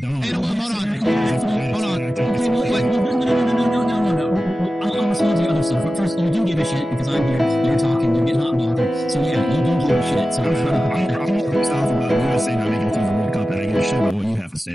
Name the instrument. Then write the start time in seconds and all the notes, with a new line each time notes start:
steel-string acoustic guitar
1.04 E2 B2 E3 G#3 B3 E4
1.33 E3 G#3 B3 E4
2.16 E3 G#3 B3 E4
2.71 E3 G#3 B3 E4
3.26 E2 B2 E3 G#3
3.30 B3 E4
4.35 E3 G#3 B3 E4
4.92 E3 G#3 B3 E4
5.19 E3 G#3 C#4 E4
5.74 G#3 C#4 E4
6.57 E3 G#3 C#4 E4
7.12 E3 G#3 C#4 E4
7.39 A2 E3 B3 C4 E4
8.77 E3 B3 C4 E4
9.33 E3 B3 C4 E4
9.89 E2 B2 E3 G#3 B3 E4
10.16 E3 G#3 B3 E4
10.43 E3 G#3 B3 E4
10.71 E3 G#3 B3 E4
11.52 E3 G#3 B3 E4
11.81 E3 G#3 B3 E4
12.09 E2 B2 E3 G#3 B3 E4
12.36 E3 G#3 B3 E4
12.64 E3 G#3 B3 E4
12.91 E3 G#3 B3 E4
13.73 E3 G#3 B3 E4
14.00 G#3 C#4 E4